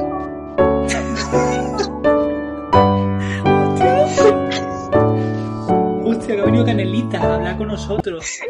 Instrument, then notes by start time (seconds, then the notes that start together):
grand piano
Already playing: D2 D3 F#3 C#4 D4 E4 F#4 A4 C#5 D5 E5 F#5 A5
0.58 D2 C#4 F#4 A4 C#5
1.32 D3 A3 B3 F#4 B4
2.04 D4 A4 D5
2.73 G2 B4 D5 F#5 B5
3.44 D3 G3 B3 G4 G5
3.81 F#4 F#5
4.17 C#4 F#4 C#5
4.92 A2 D4 F#4 A4 D5
5.68 F#3 A3 D4 F#4 A4 F#5
6.43 A2 C#4 E4 A4 C#5
7.21 D2 A4 D5 E5 A5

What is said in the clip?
Hostia, Hostia, que ha venido Canelita a hablar con nosotros.